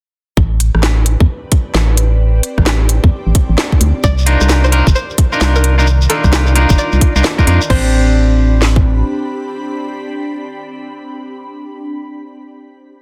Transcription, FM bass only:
0.37 0.71 A1 medium
0.75 1.16 A1 medium
1.20 1.27 E2 medium
1.75 2.41 A1 medium
2.58 3.00 A1 medium
3.04 3.11 E2 medium
3.27 3.33 A1 medium
3.49 3.56 A1 medium
3.81 3.93 D2 loud
4.04 4.37 C2 loud
4.41 4.83 C2 medium
4.87 4.94 G1 medium
5.41 6.07 C2 medium
6.24 6.66 C2 medium
6.70 6.77 G1 medium
6.93 7.00 C2 medium
7.16 7.23 C2 loud
7.47 7.59 F2 loud
7.70 9.03 A1 medium

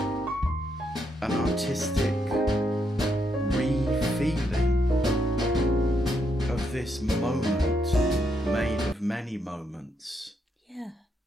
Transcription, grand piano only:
0.00 0.22 A#3 medium
0.00 0.22 C4 medium
0.00 0.22 D#4 medium
0.00 0.23 G4 medium
0.00 0.26 A#5 medium
0.27 0.43 C#6 loud
0.46 0.77 C6 medium
0.80 0.89 G#5 medium
1.28 1.44 F2 medium
1.28 1.44 G#3 medium
1.28 1.44 C4 medium
1.28 1.44 D#4 medium
1.28 1.44 G4 medium
1.47 1.79 D#4 medium
1.47 1.79 G#4 medium
1.47 1.79 C5 medium
1.47 1.79 D#5 medium
1.81 1.97 C#4 medium
1.81 1.97 C#5 medium
1.99 2.29 C4 medium
1.99 2.31 G4 medium
1.99 2.31 G#4 medium
1.99 2.31 C5 medium
2.30 2.95 G#3 medium
2.30 2.95 C4 medium
2.30 2.33 D#4 medium
2.30 2.80 G#4 medium
2.30 2.80 C5 medium
2.30 2.80 D#5 medium
2.30 2.96 G5 medium
2.34 2.80 D#4 medium
3.00 3.33 D#4 medium
3.00 3.33 G#4 medium
3.00 3.33 C5 medium
3.00 3.33 D#5 medium
3.34 3.50 C#4 medium
3.34 3.50 C#5 medium
3.53 3.85 C4 medium
3.53 3.85 D#4 medium
3.53 3.85 F#4 medium
3.53 3.85 C5 medium
3.86 4.33 D#4 medium
3.86 4.33 A#4 medium
3.86 4.33 C5 medium
3.86 4.33 D#5 medium
4.54 4.87 F4 medium
4.54 4.86 F5 medium
4.89 5.04 D#4 medium
4.89 5.04 A4 medium
4.89 5.05 B4 medium
4.89 5.05 D#5 medium
5.04 5.35 A3 medium
5.04 5.35 C#4 medium
5.04 5.35 D#4 medium
5.04 5.35 F#4 medium
5.04 5.38 A4 medium
5.04 5.37 C#5 medium
5.40 5.56 F4 medium
5.40 5.87 A#4 medium
5.40 5.87 C#5 medium
5.40 5.87 F5 medium
5.56 6.99 G#3 medium
5.56 6.99 C4 medium
5.56 6.99 C#4 medium
5.56 6.99 F4 medium
7.10 7.42 C#4 medium
7.10 7.42 G#4 medium
7.10 7.42 A#4 medium
7.10 7.42 C#5 medium
7.45 7.61 D#4 medium
7.45 7.60 D#5 medium
7.62 7.93 F4 medium
7.62 7.93 A#4 medium
7.62 7.94 C#5 medium
7.62 7.94 F5 medium
7.94 8.09 F#3 medium
7.94 8.10 A#3 medium
7.94 8.10 C#4 medium
7.94 8.42 D#4 medium
7.94 8.10 F4 medium
7.94 8.42 F#4 medium
7.94 8.42 A#4 medium
7.94 8.42 D#5 medium
8.46 8.92 D4 medium
8.46 8.92 F#4 medium
8.46 8.92 A4 medium
8.46 8.92 D5 medium

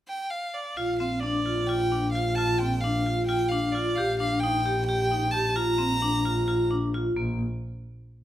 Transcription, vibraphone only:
0.77 0.92 F4 medium
1.00 1.15 C4 medium
1.23 1.38 D4 medium
1.46 1.61 F4 medium
1.69 1.84 F4 medium
1.92 2.07 D4 medium
2.15 2.30 F4 medium
2.38 2.53 F4 medium
2.60 2.75 C4 medium
2.84 2.99 D4 medium
3.06 3.21 F4 medium
3.29 3.44 F4 medium
3.51 3.67 D4 medium
3.75 3.90 F4 medium
3.98 4.13 G4 medium
4.20 4.35 D4 medium
4.43 4.58 D#4 medium
4.66 4.81 G4 medium
4.89 5.04 G4 medium
5.11 5.27 D#4 medium
5.34 5.49 G4 medium
5.56 5.71 F4 medium
5.78 5.94 C4 medium
6.02 6.18 D4 medium
6.25 6.41 F4 medium
6.48 6.63 F4 medium
6.71 6.86 D4 medium
6.94 7.10 F4 medium
7.16 7.38 A#3 medium

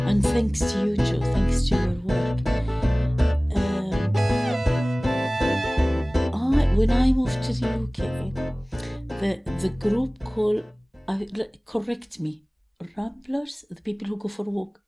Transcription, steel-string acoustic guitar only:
0.24 0.35 E3 medium
0.24 0.35 B3 medium
0.24 0.35 D4 medium
0.24 0.36 G#4 loud
0.61 0.82 E3 medium
0.61 0.82 B3 medium
0.61 0.82 E4 medium
0.61 0.83 G#4 medium
0.98 1.09 E3 medium
0.98 1.09 B3 medium
0.98 1.10 E4 loud
0.98 1.10 G#4 loud
1.21 1.33 B3 soft
1.21 1.34 E4 medium
1.21 1.34 G#4 medium
1.34 1.55 E3 medium
1.34 1.56 B3 medium
1.34 1.56 E4 medium
1.34 1.56 G#4 medium
1.72 1.83 E3 medium
1.72 1.83 B3 medium
1.72 1.83 E4 medium
1.72 1.83 G#4 loud
2.09 2.30 B2 medium
2.09 2.30 F3 medium
2.09 2.30 A3 medium
2.09 2.30 D4 medium
2.09 2.30 A4 medium
2.46 2.57 B2 medium
2.46 2.57 F3 medium
2.46 2.57 A3 medium
2.46 2.57 D4 medium
2.46 2.57 A4 medium
2.68 2.81 A3 soft
2.68 2.82 D4 medium
2.68 2.82 A4 medium
2.82 3.03 B2 medium
2.82 3.03 F3 medium
2.82 3.04 A3 medium
2.82 3.04 D4 medium
2.82 3.04 A4 medium
3.18 3.30 B2 medium
3.18 3.30 F3 medium
3.18 3.30 A3 medium
3.18 3.30 D4 loud
3.18 3.31 A4 medium
3.56 3.77 E3 medium
3.56 3.77 B3 medium
3.56 3.77 D4 medium
3.56 3.77 G#4 medium
3.92 4.04 E3 medium
3.92 4.04 B3 medium
3.92 4.04 D4 medium
3.92 4.04 G#4 medium
4.14 4.28 B3 soft
4.14 4.28 D4 soft
4.14 4.29 G#4 medium
4.29 4.50 E3 medium
4.29 4.51 B3 medium
4.29 4.51 D4 medium
4.29 4.51 G#4 medium
4.66 4.78 E3 medium
4.66 4.78 B3 loud
4.66 4.78 D4 medium
4.66 4.78 G#4 medium
5.03 5.24 E3 medium
5.03 5.25 G3 medium
5.03 5.25 C4 medium
5.03 5.25 E4 medium
5.03 5.25 A4 medium
5.40 5.52 E3 medium
5.40 5.52 G3 medium
5.40 5.52 C4 medium
5.40 5.52 E4 medium
5.40 5.52 A4 medium
5.64 5.77 C4 soft
5.64 5.78 E4 soft
5.64 5.77 A4 medium
5.78 5.99 E3 medium
5.78 5.99 G3 medium
5.78 5.99 C4 medium
5.78 5.99 E4 medium
5.78 5.99 A4 medium
6.14 6.25 E3 medium
6.14 6.26 G3 medium
6.14 6.26 C4 medium
6.14 6.26 E4 medium
6.14 6.26 A4 loud
6.52 6.73 F3 medium
6.52 6.73 C4 medium
6.52 6.73 E4 medium
6.52 6.73 A4 medium
6.88 6.99 F3 medium
6.88 7.00 C4 medium
6.88 7.00 E4 medium
6.88 7.00 A4 medium
7.26 7.46 B2 medium
7.26 7.47 F3 medium
7.26 7.47 A3 medium
7.26 7.47 D4 medium
7.26 7.47 A4 medium
7.62 7.73 B2 medium
7.62 7.74 F3 medium
7.62 7.74 A3 medium
7.62 7.74 D4 medium
7.62 7.74 A4 medium
7.99 8.20 F3 medium
7.99 8.20 C4 medium
7.99 8.21 D#4 medium
7.99 8.21 A4 medium
8.35 8.47 F3 medium
8.35 8.47 C4 medium
8.35 8.47 D#4 medium
8.35 8.48 A4 medium
8.72 8.93 D3 medium
8.72 8.94 F3 medium
8.72 8.94 A#3 medium
8.72 8.94 D4 medium
8.72 8.94 G#4 medium
9.09 9.21 D3 medium
9.09 9.21 F3 medium
9.09 9.21 A#3 medium
9.09 9.21 D4 medium
9.09 9.21 G#4 medium
9.46 9.67 F3 medium
9.46 9.68 C4 medium
9.46 9.68 E4 medium
9.46 9.68 A4 medium
9.82 9.94 F3 medium
9.82 9.94 C4 medium
9.82 9.94 E4 medium
9.82 9.95 A4 loud
10.20 10.41 B2 medium
10.20 10.41 F3 medium
10.20 10.41 A3 medium
10.20 10.42 D4 medium
10.20 10.42 A4 medium
10.56 10.68 B2 medium
10.56 10.68 F3 medium
10.56 10.68 A3 medium
10.56 10.68 D4 medium
10.56 10.68 A4 medium
10.94 11.15 F3 medium
10.94 11.15 C4 medium
10.94 11.15 D#4 medium
10.94 11.16 A4 medium
11.31 11.42 F3 medium
11.31 11.42 C4 medium
11.31 11.42 D#4 medium
11.31 11.42 A4 medium
11.68 11.89 D3 medium
11.68 11.89 F3 medium
11.68 11.89 A#3 medium
11.68 11.89 D4 medium
11.68 11.89 G#4 medium
12.04 12.15 D3 medium
12.04 12.16 F3 medium
12.04 12.16 A#3 medium
12.04 12.16 D4 medium
12.04 12.16 G#4 medium

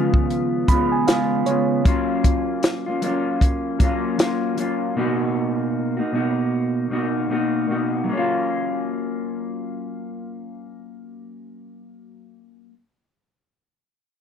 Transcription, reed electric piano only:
0.00 1.86 D#3 medium
0.00 1.83 F3 medium
0.00 1.81 B3 medium
0.00 1.82 C#4 medium
0.00 1.82 B4 medium
0.68 0.90 B5 medium
0.92 1.06 G#5 medium
1.07 1.44 F5 medium
1.46 1.82 C#5 medium

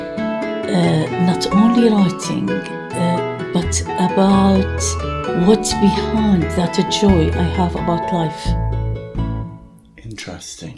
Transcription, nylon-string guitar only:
0.00 0.32 D4 soft
0.00 0.32 E4 soft
0.00 0.33 A4 soft
0.17 0.62 A3 medium
0.41 0.61 D4 soft
0.41 0.62 E4 soft
0.41 0.62 A4 medium
0.63 0.81 D4 soft
0.63 0.81 E4 soft
0.63 0.81 A4 soft
0.85 1.31 B2 medium
1.10 1.30 B3 soft
1.10 1.31 C#4 soft
1.10 1.30 F#4 medium
1.31 1.69 B3 soft
1.31 1.70 C#4 soft
1.31 1.70 F#4 medium
1.52 1.99 F#3 medium
1.78 2.00 B3 soft
1.78 2.00 C#4 soft
1.78 2.01 F#4 medium
2.01 2.19 B3 soft
2.01 2.19 C#4 soft
2.01 2.19 F#4 soft
2.24 2.69 E3 soft
2.47 2.69 B3 soft
2.47 2.69 E4 soft
2.47 2.69 G#4 medium
2.70 3.08 B3 soft
2.70 3.08 E4 soft
2.70 3.08 G#4 medium
2.92 3.39 B2 medium
3.16 3.37 B3 soft
3.16 3.38 E4 soft
3.16 3.38 G#4 soft
3.38 3.77 B3 soft
3.38 3.78 E4 soft
3.38 3.78 G#4 soft
3.62 4.09 E3 soft
3.87 4.08 B3 soft
3.87 4.09 E4 soft
3.87 4.09 G#4 medium
4.09 4.47 B3 soft
4.09 4.48 E4 soft
4.09 4.48 G#4 soft
4.33 4.79 B2 medium
4.58 4.79 B3 soft
4.58 4.79 E4 soft
4.58 4.80 G#4 medium
4.80 4.98 B3 soft
4.80 4.98 E4 soft
4.80 4.99 G#4 soft
5.03 5.48 D3 medium
5.27 5.48 A3 soft
5.27 5.49 D4 soft
5.27 5.49 F#4 medium
5.50 5.71 A3 soft
5.50 5.87 D4 soft
5.50 5.87 F#4 soft
5.72 5.95 A3 medium
5.96 6.15 A3 soft
5.96 6.16 D4 soft
5.96 6.16 F#4 soft
6.17 6.35 A3 soft
6.17 6.35 D4 soft
6.17 6.35 F#4 soft
6.39 6.85 E3 medium
6.63 6.86 B3 soft
6.63 6.86 E4 soft
6.63 7.00 B4 medium
6.87 7.24 B3 soft
6.87 7.24 E4 soft
6.87 7.25 G#4 soft
7.10 7.54 B2 medium
7.34 7.55 B3 soft
7.34 7.55 E4 soft
7.34 7.56 G#4 medium
7.57 7.74 B3 soft
7.57 7.74 E4 soft
7.57 7.74 G#4 soft
7.78 8.23 A3 medium
8.02 8.24 A4 soft
8.02 8.23 B4 soft
8.02 8.24 C#5 medium
8.25 8.63 A4 soft
8.25 8.63 B4 soft
8.25 8.63 C#5 soft
8.47 8.93 E3 medium
8.72 8.94 A4 soft
8.72 8.94 B4 soft
8.72 8.94 C#5 medium
8.95 9.12 A4 soft
8.95 9.13 B4 soft
8.95 9.13 C#5 soft
9.16 9.40 A2 soft
9.16 9.40 E3 soft
9.16 9.40 C#4 soft
9.16 9.40 A4 soft
9.16 9.41 E5 soft
9.16 9.41 B5 soft

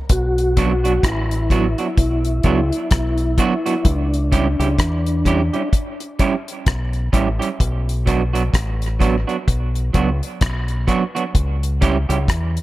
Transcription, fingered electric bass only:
0.10 1.00 B1 medium
1.03 1.74 A1 medium
1.98 2.41 B1 medium
2.44 2.70 C#2 medium
2.92 3.35 B1 medium
3.85 4.55 C#2 loud
4.59 4.77 C#2 medium
4.79 5.49 E2 medium
6.67 7.10 B1 medium
7.13 7.39 A1 medium
7.60 8.50 B1 loud
8.54 9.24 A1 medium
9.48 9.91 B1 medium
9.95 10.20 C#2 medium
10.42 10.85 B1 medium
11.35 12.05 C#2 medium
12.09 12.27 C#2 medium
12.29 12.62 E2 medium

